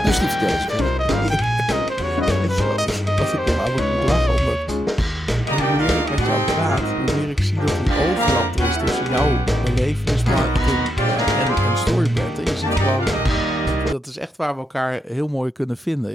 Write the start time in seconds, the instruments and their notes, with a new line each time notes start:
Already playing: upright bass C2, trombone section D3 A#3 C4 G#4, trumpet G#5
0.07 grand piano G3 C4 D#4 F4 A#4, trumpet F#5, kick, crash
0.18 upright bass D#2, trumpet G5, kick
0.48 upright bass C#2, kick, snare, hi-hat pedal, ride
0.66 trumpet D5, muted upright bass stroke, snare
0.78 upright bass C2, grand piano G3 C4 D#4 F4 A#4, trumpet C5, kick, ride
0.99 trumpet D#5
1.07 upright bass G#1, trombone section D#3 A#3 C4 G4, grand piano G3 C4 D#4 F4 A#4, kick, snare, hi-hat pedal, ride
1.13 trumpet F5
1.28 trumpet G5, ride
1.38 upright bass A#1, trumpet G#5, kick, ride
1.68 upright bass C2, grand piano G#3 C4 C#4 F4 A#4, kick, snare, hi-hat pedal, ride
1.73 trumpet D#5
1.85 muted upright bass stroke, ride
1.90 trumpet C5
1.97 upright bass E2, trombone section C#3 G3 B3 F#4, kick, ride
2.03 trumpet C#5
2.17 grand piano G3 C#4 E4 F#4 B4, trumpet D#5
2.28 upright bass F#2, trumpet C#5, kick, snare, hi-hat pedal, ride
2.49 trumpet B4
2.58 upright bass G#2, grand piano C4 D#4 G4 G#4 A#4, trumpet C5, kick, ride
2.78 trumpet D#5
2.88 upright bass G2, kick, snare, hi-hat pedal, ride
3.07 trumpet D#5, ride
3.17 upright bass F2, trombone section D#3 G#3 C4 G4, kick, ride
3.38 trumpet C5
3.47 upright bass D#2, kick, snare, hi-hat pedal, ride
3.65 muted upright bass stroke, ride
3.77 upright bass C#2, grand piano G#3 C#4 D#4 F4 B4, trumpet C#5, kick, ride
3.96 trombone section D#3 B3 C#4 F4
4.07 upright bass B1, trumpet D#5, kick, snare, hi-hat pedal, ride
4.27 trumpet C#5
4.38 upright bass D#2, kick, ride
4.67 upright bass C#2, grand piano G#3 C#4 D#4 F4 G#4, hi-hat pedal
4.87 muted upright bass stroke, snare
4.98 upright bass D#2, kick, crash
5.28 upright bass A#1, kick, snare, hi-hat pedal, ride
5.46 trombone section D3 G3 A#3, trumpet section G4 D5 D#5 A#5, ride
5.57 upright bass C2, trombone section D#3 A#3 D4 G4, trumpet section D#4 A#4 D5 G5, kick, ride
5.76 trombone section A#3 D#4 F4, trumpet section D#4 A#4 D5 F5
5.88 upright bass D2, kick, snare, hi-hat pedal, ride
6.05 trombone section G3 A#3 D#4, trumpet section A#3 D4 G4 D#5, ride
6.16 upright bass A2, trombone section C4 D#4 G4, trumpet section D#4 A4 C5 G5, kick, ride
6.48 upright bass G2, kick, snare, hi-hat pedal, ride
6.64 trombone section F#3 A#3 C4 F4 G#4, trumpet section D4 G4 A#4 F5
6.77 upright bass G#2, trombone section F#3 C4 D#4, trumpet section C4 F#4 A#4 D#5, kick, ride
6.97 muted upright bass stroke
7.07 upright bass F#2, kick, snare, hi-hat pedal, ride
7.26 muted upright bass stroke
7.37 upright bass G2, kick, ride
7.57 trombone section F3 A#3 D4 G4
7.67 upright bass F2, kick, snare, hi-hat pedal, ride
7.86 trombone section F3 A#3 D4, trumpet section A#3 F4 G4 D5, muted upright bass stroke, kick, crash
7.96 upright bass D2
8.17 trombone section D3 F3 A#3, trumpet section G4 D5 F5 A#5
8.27 upright bass F2, kick, snare, hi-hat pedal, ride
8.57 upright bass D#2, trombone section B3 C#4 F#4, trumpet section C#4 G4 B4 F#5, kick, ride
8.76 trumpet section C#4 F#4 A4 E5, trombone section E4
8.86 upright bass C#2, trombone section B3 C#4 F#4, trumpet section C#4 G4 B4 F#5, kick, snare, hi-hat pedal, ride
9.05 trombone section B3 C#4 G4, trumpet section C#4 G4 B4 F#5, ride
9.17 upright bass B1, kick, ride
9.47 upright bass A1, trombone section D#3 B3 C#4 G4, kick, snare, hi-hat pedal, ride
9.66 ride
9.77 upright bass G#1, kick, ride
10.07 upright bass A#1, kick, snare, hi-hat pedal, ride
10.25 trombone section F#3 A#3 B3 D#4 G#4, trumpet section B3 F#4 A#4 D#5, ride
10.37 upright bass B1, kick, ride
10.55 trombone section D#3 F#3 B3, trumpet section F#4 D#5 A#5 B5, kick, crash
10.66 upright bass D#2, hi-hat pedal
10.86 ride
10.97 upright bass A#2, trombone section G#3 D4 G4, trumpet section F4 C5 D5 G5, kick, ride
11.08 snare
11.15 trombone section D3 F3 A#3, trumpet section G#4 D5 F5 A#5, muted upright bass stroke, snare
11.27 upright bass G#2, kick, snare, hi-hat pedal, ride
11.44 trombone section D3 F3 G#3 C4 G4 G#4, trumpet section G#4 D5 C6, muted upright bass stroke, ride
11.49 trumpet section F5
11.57 upright bass G2, kick, ride
11.86 upright bass A#2, kick, snare, hi-hat pedal, ride
12.05 ride
12.16 upright bass D#2, trombone section D#3 A#3 D4 G4, kick, ride
12.46 upright bass F2, kick, snare, hi-hat pedal, ride
12.62 trombone section D#3 A#3 D4 G4, trumpet section A5
12.66 trombone section D3 G3 A#3
12.70 trumpet section G4 D5 D#5 A#5
12.76 upright bass G2, trombone section A#3 D4 G4, trumpet section D#4 A#4 D5 G5, kick, ride
12.98 trumpet section D4 G4 A#4 F5, trombone section F4
13.06 upright bass D2, trombone section G3 A#3 D#4, trumpet section A#3 D4 G4 D#5, kick, snare, hi-hat pedal, ride
13.16 upright bass A#1
13.25 upright bass G1, trombone section G3 A#3 D#4, trumpet section A#3 G4 D5 D#5, kick, crash
13.35 upright bass D#2
13.65 upright bass C2, hi-hat pedal
13.85 snare